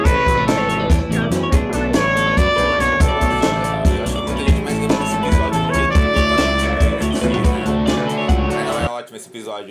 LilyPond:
<<
  \new Staff \with { instrumentName = "Clean electric guitar" } { \time 7/8 \key a \major \tempo 4 = 142 a'16 cis''16 b'16 cis''16 e''16 cis''16 cis''16 d''16 cis''16 b'16 cis''16 d''16 b'16 cis''16 | gis'8 a'8 b'16 cis''16 a'16 b'8 d''16 b'16 cis''16 d''8 | b'16 d''16 cis''16 d''16 e''16 d''16 d''16 e''16 d''16 b'16 cis''16 d''16 b'16 cis''16 | gis'8 a'8 b'16 cis''16 a'16 b'8 cis''16 a'16 b'16 cis''8 |
a'16 d''16 cis''16 d''16 e''16 d''16 d''16 e''16 d''16 b'16 cis''16 d''16 b'16 cis''16 | b'16 cis''16 a'8 d''16 b'16 a'16 cis''16 fis''16 cis''8 e''16 d''16 cis''16 | }
  \new Staff \with { instrumentName = "Trumpet" } { \time 7/8 \key a \major b'4 a'4 r4. | r4 cis''4 d''4 cis''8 | a'2 r4. | r4 a'4 b'8 a'8 cis''8 |
d''2~ d''8 r4 | r2. r8 | }
  \new Staff \with { instrumentName = "Overdriven electric guitar" } { \time 7/8 \key a \major r2. r8 | r2. r8 | r2. r8 | r2. r8 |
r2. r8 | <d a d' fis'>8 <a d' fis'>8 <d a d' fis'>8 <a d' fis'>4 <a d' fis'>8 <d a d' fis'>8 | }
  \new Staff \with { instrumentName = "Clean electric guitar" } { \time 7/8 \key a \major << { d'16 e'16 fis16 a16 d'16 e'16 fis16 a16 d'16 e'8. cis'8 | <d a b d'>8 a8 d'8 fis16 a16 d'4 b8 | d'8 a8 d'8 a8 d'4 cis'8 | e'8 a8 d'16 e'16 a8 e'4 cis'8 |
<d fis a e'>8 fis8 e'8 fis8 e'4 a8 | fis'4 gis'4 fis8 fis'8 cis'8 | } \\ { r4 e4. e,4 | b,4 d4. fis,4 | b,4 d4. fis,4 | a,4 e4. e,4 |
r2 r8 a,4 | d,4. d4 a,4 | } >> }
  \new Staff \with { instrumentName = "Fingered electric bass" } { \clef bass \time 7/8 \key a \major a,,16 r16 a,,8 gis,,4 e,16 r16 a,,16 r16 fis,16 r16 | b,,16 r16 b,,8 a,,4 fis,16 r16 b,,16 r16 b,,16 r16 | b,,16 r16 b,,8 a,,4 fis,16 r16 b,,16 r16 b,,16 r16 | a,,16 r16 a,,8 gis,,4 e,16 r16 a,,16 r16 cis,16 r16 |
d,16 r16 d,8 cis,4 a,,16 r16 d,16 r16 d,16 r16 | d,16 r16 d,8. d8. cis,8 d8 r16 e,16 | }
  \new DrumStaff \with { instrumentName = "Drums" } \drummode { \time 7/8 <hh bd>8 <hh bd>8 <hh sn>8 hh8 <hh bd sn>8 hh8 <hh sn>8 | <hh bd>8 <hh sn>8 <hh sn>8 hh8 <hh bd>8 hh8 <hh sn>8 | <hh bd>8 <hh bd>8 <hh sn>8 hh8 <hh bd sn>8 hh8 hh8 | <hh bd>8 <hh sn>8 <hh sn>8 hh8 <hh bd>8 hh8 hh8 |
<hh bd>8 <hh bd sn>8 <hh sn>8 <hh sn>8 <hh bd>8 hh16 sn16 toml16 tomfh16 | <hh bd>8 hh8 <hh sn>8 hh8 <hh bd>8 hh8 hh8 | }
>>